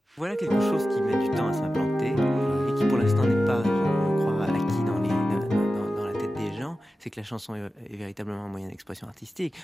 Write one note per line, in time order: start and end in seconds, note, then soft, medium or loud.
0.30 0.53 A#4 medium
0.47 2.12 G#3 soft
0.47 1.32 G#3 medium
0.47 1.10 C4 soft
0.47 2.13 G4 soft
0.47 1.10 G4 soft
0.47 2.14 A#4 soft
0.51 0.74 G#4 medium
0.51 1.10 A#4 soft
0.51 2.15 C5 soft
0.51 2.15 D#5 soft
0.72 1.36 G4 medium
1.12 1.72 C4 medium
1.12 1.72 G4 soft
1.12 1.72 A#4 medium
1.32 2.15 D#3 medium
1.32 1.58 F4 medium
1.56 1.78 D#4 medium
1.74 2.13 C4 medium
1.74 2.14 G4 medium
1.74 2.19 G4 medium
1.74 2.14 A#4 soft
2.14 3.80 C#3 soft
2.14 2.99 C#3 medium
2.14 2.59 G#3 soft
2.14 2.59 C4 medium
2.14 3.81 F4 soft
2.14 2.39 F4 medium
2.14 2.59 F4 medium
2.14 3.81 G#4 soft
2.19 3.82 C5 soft
2.19 3.83 D#5 soft
2.38 3.00 G#4 medium
2.80 3.19 G#3 medium
2.80 3.19 C4 soft
2.80 3.19 F4 medium
3.00 3.82 G#2 medium
3.00 3.24 G#4 medium
3.22 3.61 G#3 soft
3.22 3.61 C4 soft
3.22 3.61 F4 medium
3.22 3.64 A#4 medium
3.64 4.44 G3 medium
3.64 4.45 C#4 medium
3.64 4.45 F4 medium
3.64 3.89 A#4 medium
3.81 5.47 D#3 soft
3.81 4.66 D#3 medium
3.81 5.48 F4 soft
3.81 5.49 G4 soft
3.86 4.09 G#4 medium
3.86 5.50 A#4 soft
3.86 5.50 C#5 soft
4.07 4.42 G4 medium
4.46 5.06 G3 soft
4.46 5.07 C#4 medium
4.46 5.07 F4 medium
4.68 5.50 A#2 medium
4.68 4.93 F4 medium
4.92 5.35 D#4 medium
5.09 5.37 G3 medium
5.09 5.37 C#4 medium
5.09 5.37 F4 medium
5.33 5.56 G4 medium
5.49 7.15 G#3 soft
5.49 6.33 G#3 medium
5.49 6.11 C4 soft
5.49 7.16 D#4 soft
5.49 6.11 F4 soft
5.49 7.16 F4 soft
5.49 6.11 A#4 medium
5.54 6.79 G#4 medium
5.54 7.17 A#4 soft
5.54 7.18 C5 soft
6.14 6.53 C4 soft
6.14 6.53 F4 medium
6.14 6.53 A#4 medium
6.14 6.35 A#5 soft
6.35 7.17 D#3 medium
6.35 6.56 A#5 soft
6.56 6.95 C4 medium
6.56 6.95 F4 soft
6.56 6.96 A#4 medium
6.56 6.77 G#5 soft
6.78 6.98 F5 soft
6.98 7.16 C4 medium
6.98 7.16 F4 medium
6.98 7.16 A#4 medium
6.98 7.19 D#5 soft